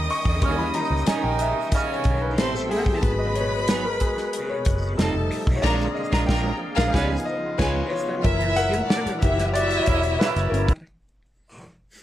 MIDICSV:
0, 0, Header, 1, 9, 480
1, 0, Start_track
1, 0, Tempo, 650759
1, 316, Time_signature, 4, 2, 24, 8
1, 7918, End_track
2, 0, Start_track
2, 0, Title_t, "Violin section"
2, 0, Program_c, 0, 48
2, 0, Note_on_c, 0, 75, 89
2, 0, Note_on_c, 0, 87, 104
2, 1485, Note_off_c, 0, 87, 0
2, 1488, Note_off_c, 0, 75, 0
2, 1754, Note_on_c, 0, 72, 81
2, 1755, Note_on_c, 0, 84, 81
2, 1944, Note_off_c, 0, 72, 0
2, 1945, Note_off_c, 0, 84, 0
2, 1997, Note_on_c, 0, 76, 72
2, 2002, Note_on_c, 0, 64, 61
2, 2057, Note_off_c, 0, 76, 0
2, 2060, Note_off_c, 0, 64, 0
2, 2060, Note_on_c, 0, 66, 70
2, 2063, Note_on_c, 0, 78, 83
2, 2118, Note_on_c, 0, 67, 67
2, 2119, Note_off_c, 0, 66, 0
2, 2120, Note_off_c, 0, 78, 0
2, 2121, Note_on_c, 0, 79, 66
2, 2178, Note_off_c, 0, 67, 0
2, 2180, Note_off_c, 0, 79, 0
2, 2180, Note_on_c, 0, 81, 87
2, 2182, Note_on_c, 0, 69, 76
2, 2235, Note_on_c, 0, 71, 86
2, 2235, Note_on_c, 0, 83, 94
2, 2239, Note_off_c, 0, 81, 0
2, 2240, Note_off_c, 0, 69, 0
2, 3413, Note_off_c, 0, 71, 0
2, 3413, Note_off_c, 0, 83, 0
2, 3673, Note_on_c, 0, 81, 84
2, 3677, Note_on_c, 0, 69, 92
2, 3911, Note_off_c, 0, 81, 0
2, 3913, Note_off_c, 0, 69, 0
2, 4149, Note_on_c, 0, 82, 100
2, 4157, Note_on_c, 0, 70, 96
2, 4317, Note_off_c, 0, 82, 0
2, 4321, Note_off_c, 0, 70, 0
2, 4515, Note_on_c, 0, 82, 91
2, 4516, Note_on_c, 0, 70, 97
2, 4619, Note_off_c, 0, 70, 0
2, 4619, Note_off_c, 0, 82, 0
2, 4636, Note_on_c, 0, 70, 105
2, 4639, Note_on_c, 0, 82, 96
2, 4800, Note_off_c, 0, 70, 0
2, 4802, Note_off_c, 0, 82, 0
2, 4985, Note_on_c, 0, 70, 116
2, 4987, Note_on_c, 0, 82, 111
2, 5093, Note_off_c, 0, 70, 0
2, 5094, Note_off_c, 0, 82, 0
2, 5106, Note_on_c, 0, 68, 103
2, 5109, Note_on_c, 0, 80, 99
2, 5275, Note_off_c, 0, 68, 0
2, 5276, Note_off_c, 0, 80, 0
2, 5592, Note_on_c, 0, 68, 90
2, 5593, Note_on_c, 0, 80, 90
2, 5758, Note_off_c, 0, 68, 0
2, 5759, Note_off_c, 0, 80, 0
2, 6062, Note_on_c, 0, 64, 94
2, 6065, Note_on_c, 0, 76, 123
2, 6521, Note_off_c, 0, 64, 0
2, 6523, Note_off_c, 0, 76, 0
2, 6554, Note_on_c, 0, 62, 86
2, 6554, Note_on_c, 0, 74, 92
2, 6748, Note_off_c, 0, 62, 0
2, 6748, Note_off_c, 0, 74, 0
2, 6798, Note_on_c, 0, 76, 98
2, 6802, Note_on_c, 0, 64, 80
2, 6990, Note_off_c, 0, 76, 0
2, 6993, Note_off_c, 0, 64, 0
2, 7051, Note_on_c, 0, 64, 116
2, 7051, Note_on_c, 0, 76, 123
2, 7735, Note_off_c, 0, 64, 0
2, 7736, Note_off_c, 0, 76, 0
2, 7918, End_track
3, 0, Start_track
3, 0, Title_t, "Grand piano"
3, 0, Program_c, 1, 0
3, 0, Control_c, 1, 64, 127
3, 0, Note_on_c, 1, 55, 51
3, 0, Note_on_c, 1, 58, 47
3, 0, Note_on_c, 1, 61, 54
3, 0, Note_on_c, 1, 76, 86
3, 0, Note_on_c, 1, 79, 101
3, 0, Note_on_c, 1, 80, 77
3, 0, Note_on_c, 1, 82, 105
3, 0, Note_on_c, 1, 83, 98
3, 78, Note_on_c, 1, 85, 106
3, 86, Note_off_c, 1, 83, 0
3, 305, Note_off_c, 1, 85, 0
3, 308, Note_off_c, 1, 55, 0
3, 308, Note_on_c, 1, 55, 55
3, 312, Note_off_c, 1, 58, 0
3, 312, Note_on_c, 1, 58, 46
3, 316, Note_on_c, 1, 85, 93
3, 320, Note_off_c, 1, 61, 0
3, 320, Note_on_c, 1, 61, 61
3, 432, Note_on_c, 1, 83, 92
3, 440, Note_off_c, 1, 85, 0
3, 552, Note_off_c, 1, 82, 0
3, 552, Note_on_c, 1, 82, 101
3, 558, Note_off_c, 1, 83, 0
3, 791, Note_off_c, 1, 80, 0
3, 791, Note_on_c, 1, 80, 92
3, 801, Note_off_c, 1, 82, 0
3, 905, Note_off_c, 1, 80, 0
3, 906, Note_off_c, 1, 79, 0
3, 906, Note_on_c, 1, 79, 84
3, 1033, Note_off_c, 1, 76, 0
3, 1033, Note_on_c, 1, 76, 96
3, 1035, Note_off_c, 1, 79, 0
3, 1282, Note_off_c, 1, 76, 0
3, 1286, Note_on_c, 1, 75, 82
3, 1404, Note_on_c, 1, 73, 72
3, 1405, Note_off_c, 1, 75, 0
3, 1569, Note_off_c, 1, 73, 0
3, 1580, Note_on_c, 1, 73, 58
3, 1634, Note_on_c, 1, 71, 73
3, 1635, Note_off_c, 1, 73, 0
3, 1688, Note_off_c, 1, 71, 0
3, 1724, Note_off_c, 1, 55, 0
3, 1726, Note_off_c, 1, 58, 0
3, 1730, Note_off_c, 1, 61, 0
3, 1755, Note_on_c, 1, 55, 55
3, 1761, Note_on_c, 1, 59, 51
3, 1765, Note_on_c, 1, 60, 71
3, 1766, Control_c, 1, 64, 0
3, 1880, Note_on_c, 1, 69, 77
3, 1911, Control_c, 1, 64, 127
3, 1997, Note_on_c, 1, 68, 105
3, 2002, Note_off_c, 1, 69, 0
3, 2076, Note_off_c, 1, 55, 0
3, 2079, Note_off_c, 1, 59, 0
3, 2081, Note_off_c, 1, 60, 0
3, 2225, Note_on_c, 1, 54, 54
3, 2231, Note_on_c, 1, 56, 49
3, 2233, Note_on_c, 1, 59, 59
3, 2248, Control_c, 1, 64, 0
3, 2349, Note_on_c, 1, 75, 81
3, 2369, Note_off_c, 1, 68, 0
3, 2375, Control_c, 1, 64, 127
3, 2472, Note_on_c, 1, 73, 80
3, 2477, Note_off_c, 1, 75, 0
3, 2550, Note_off_c, 1, 54, 0
3, 2554, Note_off_c, 1, 56, 0
3, 2555, Note_off_c, 1, 59, 0
3, 2718, Note_on_c, 1, 71, 83
3, 2722, Note_off_c, 1, 73, 0
3, 2840, Note_on_c, 1, 70, 76
3, 2842, Note_off_c, 1, 71, 0
3, 2958, Note_on_c, 1, 68, 80
3, 2963, Note_off_c, 1, 70, 0
3, 3293, Note_off_c, 1, 68, 0
3, 3315, Note_on_c, 1, 73, 73
3, 3668, Note_on_c, 1, 55, 62
3, 3670, Note_on_c, 1, 57, 54
3, 3677, Note_on_c, 1, 63, 67
3, 3687, Control_c, 1, 64, 0
3, 3767, Note_off_c, 1, 73, 0
3, 3824, Control_c, 1, 64, 127
3, 4101, Note_on_c, 1, 73, 76
3, 4129, Note_off_c, 1, 55, 0
3, 4130, Note_off_c, 1, 57, 0
3, 4134, Note_off_c, 1, 63, 0
3, 4142, Note_on_c, 1, 56, 55
3, 4146, Note_on_c, 1, 60, 45
3, 4147, Note_on_c, 1, 74, 95
3, 4153, Note_on_c, 1, 50, 63
3, 4156, Note_off_c, 1, 73, 0
3, 4169, Control_c, 1, 64, 0
3, 4275, Control_c, 1, 64, 127
3, 4385, Note_on_c, 1, 75, 88
3, 4400, Note_off_c, 1, 74, 0
3, 4620, Note_on_c, 1, 79, 106
3, 4639, Note_off_c, 1, 75, 0
3, 4841, Note_off_c, 1, 56, 0
3, 4843, Note_off_c, 1, 60, 0
3, 4846, Note_off_c, 1, 50, 0
3, 4989, Note_on_c, 1, 77, 109
3, 5001, Note_off_c, 1, 79, 0
3, 5116, Note_on_c, 1, 53, 53
3, 5121, Note_on_c, 1, 59, 52
3, 5127, Note_on_c, 1, 63, 65
3, 5129, Control_c, 1, 64, 0
3, 5253, Control_c, 1, 64, 127
3, 5350, Note_on_c, 1, 75, 95
3, 5365, Note_off_c, 1, 77, 0
3, 5592, Note_on_c, 1, 71, 91
3, 5595, Note_on_c, 1, 73, 89
3, 5602, Note_off_c, 1, 75, 0
3, 5605, Note_on_c, 1, 65, 74
3, 5817, Note_off_c, 1, 73, 0
3, 5818, Note_off_c, 1, 71, 0
3, 5825, Note_off_c, 1, 65, 0
3, 5828, Note_on_c, 1, 73, 95
3, 5843, Note_on_c, 1, 65, 72
3, 6048, Note_off_c, 1, 53, 0
3, 6051, Note_off_c, 1, 59, 0
3, 6054, Note_off_c, 1, 63, 0
3, 6057, Note_off_c, 1, 73, 0
3, 6064, Note_off_c, 1, 65, 0
3, 6072, Note_on_c, 1, 76, 89
3, 6073, Note_on_c, 1, 52, 54
3, 6077, Note_on_c, 1, 46, 49
3, 6084, Note_on_c, 1, 70, 77
3, 6088, Control_c, 1, 64, 0
3, 6207, Control_c, 1, 64, 127
3, 6299, Note_off_c, 1, 76, 0
3, 6305, Note_off_c, 1, 70, 0
3, 6316, Note_on_c, 1, 78, 122
3, 6329, Note_on_c, 1, 70, 79
3, 6768, Note_off_c, 1, 78, 0
3, 6775, Note_off_c, 1, 70, 0
3, 6795, Note_on_c, 1, 76, 100
3, 6804, Note_on_c, 1, 67, 75
3, 7025, Note_off_c, 1, 67, 0
3, 7033, Note_on_c, 1, 74, 102
3, 7044, Note_on_c, 1, 66, 81
3, 7045, Note_off_c, 1, 76, 0
3, 7265, Note_off_c, 1, 66, 0
3, 7271, Note_on_c, 1, 73, 85
3, 7281, Note_on_c, 1, 64, 71
3, 7283, Note_off_c, 1, 74, 0
3, 7498, Note_off_c, 1, 73, 0
3, 7504, Note_off_c, 1, 64, 0
3, 7515, Note_on_c, 1, 71, 86
3, 7523, Note_on_c, 1, 64, 77
3, 7743, Note_on_c, 1, 70, 80
3, 7745, Note_off_c, 1, 64, 0
3, 7756, Note_on_c, 1, 61, 64
3, 7764, Note_off_c, 1, 71, 0
3, 7918, Note_off_c, 1, 46, 0
3, 7918, Note_off_c, 1, 52, 0
3, 7918, Note_off_c, 1, 61, 0
3, 7918, Note_off_c, 1, 70, 0
3, 7918, End_track
4, 0, Start_track
4, 0, Title_t, "Tonewheel organ"
4, 0, Program_c, 2, 16
4, 0, Note_on_c, 2, 51, 63
4, 0, Note_on_c, 2, 61, 59
4, 0, Note_on_c, 2, 79, 72
4, 293, Note_off_c, 2, 61, 0
4, 306, Note_on_c, 2, 63, 60
4, 1725, Note_off_c, 2, 51, 0
4, 1738, Note_off_c, 2, 63, 0
4, 1752, Note_on_c, 2, 57, 61
4, 1752, Note_on_c, 2, 76, 75
4, 2207, Note_off_c, 2, 79, 0
4, 2222, Note_on_c, 2, 56, 64
4, 2228, Note_on_c, 2, 71, 65
4, 2229, Note_on_c, 2, 66, 58
4, 2230, Note_off_c, 2, 57, 0
4, 2231, Note_off_c, 2, 76, 0
4, 3656, Note_off_c, 2, 56, 0
4, 3659, Note_off_c, 2, 71, 0
4, 3660, Note_off_c, 2, 66, 0
4, 3666, Note_on_c, 2, 63, 55
4, 3671, Note_on_c, 2, 69, 67
4, 3672, Note_on_c, 2, 53, 63
4, 4148, Note_off_c, 2, 63, 0
4, 4150, Note_off_c, 2, 69, 0
4, 4151, Note_off_c, 2, 53, 0
4, 4151, Note_on_c, 2, 58, 68
4, 4151, Note_on_c, 2, 77, 79
4, 4153, Note_on_c, 2, 68, 57
4, 5106, Note_off_c, 2, 58, 0
4, 5106, Note_off_c, 2, 77, 0
4, 5107, Note_off_c, 2, 68, 0
4, 5122, Note_on_c, 2, 59, 65
4, 5122, Note_on_c, 2, 65, 65
4, 5126, Note_on_c, 2, 49, 56
4, 6070, Note_on_c, 2, 82, 74
4, 6071, Note_off_c, 2, 59, 0
4, 6071, Note_off_c, 2, 65, 0
4, 6073, Note_off_c, 2, 49, 0
4, 6073, Note_on_c, 2, 54, 67
4, 6073, Note_on_c, 2, 64, 63
4, 7918, Note_off_c, 2, 54, 0
4, 7918, Note_off_c, 2, 64, 0
4, 7918, Note_off_c, 2, 82, 0
4, 7918, End_track
5, 0, Start_track
5, 0, Title_t, "Clean electric guitar"
5, 0, Program_c, 3, 27
5, 796, Note_on_c, 3, 55, 72
5, 801, Note_on_c, 3, 61, 81
5, 801, Note_on_c, 3, 63, 81
5, 801, Note_on_c, 3, 70, 80
5, 912, Note_off_c, 3, 55, 0
5, 914, Note_off_c, 3, 61, 0
5, 914, Note_off_c, 3, 63, 0
5, 914, Note_off_c, 3, 70, 0
5, 1758, Note_on_c, 3, 55, 80
5, 1759, Note_on_c, 3, 60, 68
5, 1765, Note_on_c, 3, 64, 84
5, 1765, Note_on_c, 3, 69, 79
5, 1873, Note_off_c, 3, 55, 0
5, 1874, Note_off_c, 3, 60, 0
5, 1877, Note_off_c, 3, 64, 0
5, 1877, Note_off_c, 3, 69, 0
5, 2720, Note_on_c, 3, 54, 70
5, 2723, Note_on_c, 3, 59, 67
5, 2727, Note_on_c, 3, 63, 66
5, 2730, Note_on_c, 3, 68, 69
5, 2835, Note_off_c, 3, 54, 0
5, 2836, Note_off_c, 3, 59, 0
5, 2838, Note_off_c, 3, 63, 0
5, 2840, Note_off_c, 3, 68, 0
5, 3677, Note_on_c, 3, 53, 68
5, 3683, Note_on_c, 3, 60, 83
5, 3685, Note_on_c, 3, 63, 80
5, 3686, Note_on_c, 3, 69, 96
5, 3794, Note_off_c, 3, 53, 0
5, 3796, Note_off_c, 3, 60, 0
5, 3797, Note_off_c, 3, 63, 0
5, 3798, Note_off_c, 3, 69, 0
5, 4165, Note_on_c, 3, 56, 84
5, 4168, Note_on_c, 3, 62, 81
5, 4171, Note_on_c, 3, 65, 82
5, 4174, Note_on_c, 3, 70, 82
5, 4326, Note_off_c, 3, 56, 0
5, 4328, Note_off_c, 3, 62, 0
5, 4329, Note_off_c, 3, 65, 0
5, 4331, Note_off_c, 3, 70, 0
5, 4514, Note_on_c, 3, 56, 86
5, 4516, Note_on_c, 3, 62, 97
5, 4519, Note_on_c, 3, 65, 85
5, 4523, Note_on_c, 3, 70, 89
5, 4618, Note_off_c, 3, 56, 0
5, 4620, Note_off_c, 3, 62, 0
5, 4621, Note_off_c, 3, 65, 0
5, 4623, Note_off_c, 3, 70, 0
5, 4632, Note_on_c, 3, 56, 79
5, 4635, Note_on_c, 3, 62, 85
5, 4638, Note_on_c, 3, 65, 92
5, 4641, Note_on_c, 3, 70, 97
5, 4798, Note_off_c, 3, 56, 0
5, 4800, Note_off_c, 3, 62, 0
5, 4801, Note_off_c, 3, 65, 0
5, 4803, Note_off_c, 3, 70, 0
5, 4996, Note_on_c, 3, 56, 93
5, 4999, Note_on_c, 3, 62, 99
5, 5000, Note_on_c, 3, 65, 81
5, 5004, Note_on_c, 3, 70, 83
5, 5099, Note_off_c, 3, 56, 0
5, 5101, Note_off_c, 3, 62, 0
5, 5102, Note_off_c, 3, 65, 0
5, 5104, Note_off_c, 3, 70, 0
5, 5115, Note_on_c, 3, 56, 94
5, 5118, Note_on_c, 3, 61, 104
5, 5122, Note_on_c, 3, 65, 89
5, 5122, Note_on_c, 3, 71, 93
5, 5280, Note_off_c, 3, 56, 0
5, 5281, Note_off_c, 3, 61, 0
5, 5284, Note_off_c, 3, 65, 0
5, 5284, Note_off_c, 3, 71, 0
5, 5597, Note_on_c, 3, 56, 91
5, 5597, Note_on_c, 3, 61, 90
5, 5603, Note_on_c, 3, 65, 93
5, 5606, Note_on_c, 3, 71, 93
5, 5761, Note_off_c, 3, 56, 0
5, 5761, Note_off_c, 3, 61, 0
5, 5764, Note_off_c, 3, 65, 0
5, 5766, Note_off_c, 3, 71, 0
5, 7918, End_track
6, 0, Start_track
6, 0, Title_t, "Horn section"
6, 0, Program_c, 4, 61
6, 319, Note_on_c, 4, 49, 88
6, 319, Note_on_c, 4, 61, 97
6, 510, Note_off_c, 4, 49, 0
6, 510, Note_off_c, 4, 61, 0
6, 561, Note_on_c, 4, 63, 73
6, 562, Note_on_c, 4, 51, 66
6, 752, Note_off_c, 4, 51, 0
6, 752, Note_off_c, 4, 63, 0
6, 796, Note_on_c, 4, 63, 94
6, 798, Note_on_c, 4, 51, 97
6, 1248, Note_off_c, 4, 63, 0
6, 1249, Note_off_c, 4, 51, 0
6, 1278, Note_on_c, 4, 49, 92
6, 1281, Note_on_c, 4, 61, 91
6, 1729, Note_off_c, 4, 49, 0
6, 1731, Note_off_c, 4, 61, 0
6, 7282, Note_on_c, 4, 58, 78
6, 7283, Note_on_c, 4, 64, 83
6, 7285, Note_on_c, 4, 49, 71
6, 7383, Note_off_c, 4, 58, 0
6, 7383, Note_off_c, 4, 64, 0
6, 7384, Note_off_c, 4, 49, 0
6, 7525, Note_on_c, 4, 49, 96
6, 7526, Note_on_c, 4, 58, 91
6, 7526, Note_on_c, 4, 64, 102
6, 7918, Note_off_c, 4, 49, 0
6, 7918, Note_off_c, 4, 58, 0
6, 7918, Note_off_c, 4, 64, 0
6, 7918, End_track
7, 0, Start_track
7, 0, Title_t, "Fingered electric bass"
7, 0, Program_c, 5, 33
7, 187, Note_on_c, 5, 40, 73
7, 309, Note_off_c, 5, 40, 0
7, 309, Note_on_c, 5, 39, 87
7, 519, Note_off_c, 5, 39, 0
7, 666, Note_on_c, 5, 37, 78
7, 774, Note_off_c, 5, 37, 0
7, 913, Note_on_c, 5, 34, 91
7, 1121, Note_off_c, 5, 34, 0
7, 1516, Note_on_c, 5, 35, 85
7, 1752, Note_off_c, 5, 35, 0
7, 1752, Note_on_c, 5, 33, 98
7, 2168, Note_off_c, 5, 33, 0
7, 2233, Note_on_c, 5, 32, 99
7, 3046, Note_off_c, 5, 32, 0
7, 3442, Note_on_c, 5, 30, 84
7, 3648, Note_off_c, 5, 30, 0
7, 3676, Note_on_c, 5, 29, 109
7, 3781, Note_off_c, 5, 29, 0
7, 3791, Note_on_c, 5, 29, 90
7, 3897, Note_off_c, 5, 29, 0
7, 4034, Note_on_c, 5, 35, 83
7, 4140, Note_off_c, 5, 35, 0
7, 4157, Note_on_c, 5, 34, 88
7, 4321, Note_off_c, 5, 34, 0
7, 4518, Note_on_c, 5, 34, 96
7, 4620, Note_off_c, 5, 34, 0
7, 4638, Note_on_c, 5, 34, 106
7, 4801, Note_off_c, 5, 34, 0
7, 4996, Note_on_c, 5, 34, 107
7, 5099, Note_off_c, 5, 34, 0
7, 5120, Note_on_c, 5, 37, 101
7, 5283, Note_off_c, 5, 37, 0
7, 5600, Note_on_c, 5, 37, 109
7, 5763, Note_off_c, 5, 37, 0
7, 6080, Note_on_c, 5, 30, 103
7, 6493, Note_off_c, 5, 30, 0
7, 6805, Note_on_c, 5, 30, 91
7, 7215, Note_off_c, 5, 30, 0
7, 7282, Note_on_c, 5, 28, 91
7, 7487, Note_off_c, 5, 28, 0
7, 7643, Note_on_c, 5, 30, 112
7, 7744, Note_off_c, 5, 30, 0
7, 7757, Note_on_c, 5, 31, 100
7, 7918, Note_off_c, 5, 31, 0
7, 7918, End_track
8, 0, Start_track
8, 0, Title_t, "Muted fingered electric bass strokes"
8, 792, Note_on_c, 9, 29, 47
8, 865, Note_off_c, 9, 29, 0
8, 6679, Note_on_c, 9, 29, 50
8, 6753, Note_off_c, 9, 29, 0
8, 7918, End_track
9, 0, Start_track
9, 0, Title_t, "Drums"
9, 73, Note_on_c, 9, 46, 67
9, 146, Note_off_c, 9, 46, 0
9, 187, Note_on_c, 9, 36, 98
9, 261, Note_off_c, 9, 36, 0
9, 308, Note_on_c, 9, 42, 74
9, 310, Note_on_c, 9, 36, 105
9, 382, Note_off_c, 9, 42, 0
9, 384, Note_off_c, 9, 36, 0
9, 544, Note_on_c, 9, 42, 75
9, 618, Note_off_c, 9, 42, 0
9, 785, Note_on_c, 9, 42, 109
9, 793, Note_on_c, 9, 38, 116
9, 859, Note_off_c, 9, 42, 0
9, 867, Note_off_c, 9, 38, 0
9, 1024, Note_on_c, 9, 42, 66
9, 1098, Note_off_c, 9, 42, 0
9, 1267, Note_on_c, 9, 42, 88
9, 1270, Note_on_c, 9, 36, 97
9, 1341, Note_off_c, 9, 42, 0
9, 1343, Note_off_c, 9, 36, 0
9, 1504, Note_on_c, 9, 42, 70
9, 1514, Note_on_c, 9, 36, 96
9, 1577, Note_off_c, 9, 42, 0
9, 1588, Note_off_c, 9, 36, 0
9, 1755, Note_on_c, 9, 42, 87
9, 1758, Note_on_c, 9, 38, 106
9, 1829, Note_off_c, 9, 42, 0
9, 1832, Note_off_c, 9, 38, 0
9, 2001, Note_on_c, 9, 46, 60
9, 2074, Note_off_c, 9, 46, 0
9, 2111, Note_on_c, 9, 36, 95
9, 2185, Note_off_c, 9, 36, 0
9, 2232, Note_on_c, 9, 42, 84
9, 2234, Note_on_c, 9, 36, 111
9, 2306, Note_off_c, 9, 42, 0
9, 2308, Note_off_c, 9, 36, 0
9, 2474, Note_on_c, 9, 42, 80
9, 2548, Note_off_c, 9, 42, 0
9, 2712, Note_on_c, 9, 42, 97
9, 2720, Note_on_c, 9, 38, 119
9, 2785, Note_off_c, 9, 42, 0
9, 2793, Note_off_c, 9, 38, 0
9, 2951, Note_on_c, 9, 42, 70
9, 2958, Note_on_c, 9, 36, 67
9, 3024, Note_off_c, 9, 42, 0
9, 3032, Note_off_c, 9, 36, 0
9, 3077, Note_on_c, 9, 38, 35
9, 3150, Note_off_c, 9, 38, 0
9, 3195, Note_on_c, 9, 42, 91
9, 3269, Note_off_c, 9, 42, 0
9, 3429, Note_on_c, 9, 42, 78
9, 3439, Note_on_c, 9, 36, 102
9, 3503, Note_off_c, 9, 42, 0
9, 3513, Note_off_c, 9, 36, 0
9, 3679, Note_on_c, 9, 42, 88
9, 3682, Note_on_c, 9, 38, 107
9, 3753, Note_off_c, 9, 42, 0
9, 3756, Note_off_c, 9, 38, 0
9, 3924, Note_on_c, 9, 46, 58
9, 3997, Note_off_c, 9, 46, 0
9, 4035, Note_on_c, 9, 36, 105
9, 4109, Note_off_c, 9, 36, 0
9, 4158, Note_on_c, 9, 36, 103
9, 4159, Note_on_c, 9, 49, 78
9, 4164, Note_on_c, 9, 38, 104
9, 4232, Note_off_c, 9, 36, 0
9, 4233, Note_off_c, 9, 49, 0
9, 4238, Note_off_c, 9, 38, 0
9, 4519, Note_on_c, 9, 36, 109
9, 4525, Note_on_c, 9, 38, 113
9, 4593, Note_off_c, 9, 36, 0
9, 4598, Note_off_c, 9, 38, 0
9, 4638, Note_on_c, 9, 36, 113
9, 4640, Note_on_c, 9, 38, 112
9, 4712, Note_off_c, 9, 36, 0
9, 4714, Note_off_c, 9, 38, 0
9, 4999, Note_on_c, 9, 36, 97
9, 5005, Note_on_c, 9, 38, 110
9, 5072, Note_off_c, 9, 36, 0
9, 5078, Note_off_c, 9, 38, 0
9, 5119, Note_on_c, 9, 36, 111
9, 5126, Note_on_c, 9, 38, 114
9, 5193, Note_off_c, 9, 36, 0
9, 5200, Note_off_c, 9, 38, 0
9, 5600, Note_on_c, 9, 36, 103
9, 5601, Note_on_c, 9, 49, 78
9, 5605, Note_on_c, 9, 38, 96
9, 5674, Note_off_c, 9, 36, 0
9, 5675, Note_off_c, 9, 49, 0
9, 5679, Note_off_c, 9, 38, 0
9, 6080, Note_on_c, 9, 42, 84
9, 6081, Note_on_c, 9, 36, 101
9, 6154, Note_off_c, 9, 42, 0
9, 6155, Note_off_c, 9, 36, 0
9, 6200, Note_on_c, 9, 42, 51
9, 6274, Note_off_c, 9, 42, 0
9, 6317, Note_on_c, 9, 42, 78
9, 6391, Note_off_c, 9, 42, 0
9, 6442, Note_on_c, 9, 42, 55
9, 6516, Note_off_c, 9, 42, 0
9, 6567, Note_on_c, 9, 38, 126
9, 6641, Note_off_c, 9, 38, 0
9, 6687, Note_on_c, 9, 42, 57
9, 6761, Note_off_c, 9, 42, 0
9, 6802, Note_on_c, 9, 42, 72
9, 6805, Note_on_c, 9, 36, 84
9, 6876, Note_off_c, 9, 42, 0
9, 6878, Note_off_c, 9, 36, 0
9, 6928, Note_on_c, 9, 38, 39
9, 6928, Note_on_c, 9, 42, 54
9, 7002, Note_off_c, 9, 38, 0
9, 7002, Note_off_c, 9, 42, 0
9, 7047, Note_on_c, 9, 42, 89
9, 7120, Note_off_c, 9, 42, 0
9, 7159, Note_on_c, 9, 42, 53
9, 7232, Note_off_c, 9, 42, 0
9, 7273, Note_on_c, 9, 42, 69
9, 7284, Note_on_c, 9, 36, 102
9, 7347, Note_off_c, 9, 42, 0
9, 7358, Note_off_c, 9, 36, 0
9, 7400, Note_on_c, 9, 42, 53
9, 7474, Note_off_c, 9, 42, 0
9, 7533, Note_on_c, 9, 38, 120
9, 7607, Note_off_c, 9, 38, 0
9, 7644, Note_on_c, 9, 42, 53
9, 7718, Note_off_c, 9, 42, 0
9, 7773, Note_on_c, 9, 42, 61
9, 7847, Note_off_c, 9, 42, 0
9, 7881, Note_on_c, 9, 36, 120
9, 7884, Note_on_c, 9, 42, 51
9, 7918, Note_off_c, 9, 36, 0
9, 7918, Note_off_c, 9, 42, 0
9, 7918, End_track
0, 0, End_of_file